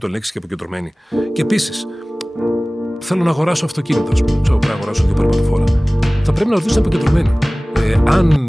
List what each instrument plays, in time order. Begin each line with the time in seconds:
1.12 felt piano A#3 D4 F4
1.17 felt piano A4
2.35 felt piano A#3 D4
2.39 felt piano F4 A#4
3.91 felt piano A#3 D4 F4, closed hi-hat
3.96 felt piano A4
4.12 kick
4.27 fingered electric bass G1, closed hi-hat
4.47 kick
4.62 snare, closed hi-hat
4.82 closed hi-hat
4.98 fingered electric bass G1, kick, closed hi-hat
5.14 felt piano A#3 D4 F4
5.19 felt piano A#4
5.33 closed hi-hat
5.67 kick, closed hi-hat
5.87 closed hi-hat
6.02 snare, closed hi-hat
6.37 closed hi-hat
6.57 closed hi-hat
6.68 fingered electric bass G1, felt piano A#3 D4 F4, kick, closed hi-hat, darbuka tek
6.74 felt piano A4
6.92 snare
7.06 fingered electric bass G1, kick, closed hi-hat, darbuka tek
7.26 kick, darbuka tek
7.42 snare, closed hi-hat, darbuka tek
7.76 fingered electric bass G1, closed hi-hat, darbuka tek
7.93 felt piano A#3 D4 F4, kick, darbuka tek
7.98 felt piano A#4
8.11 closed hi-hat, darbuka tek
8.31 snare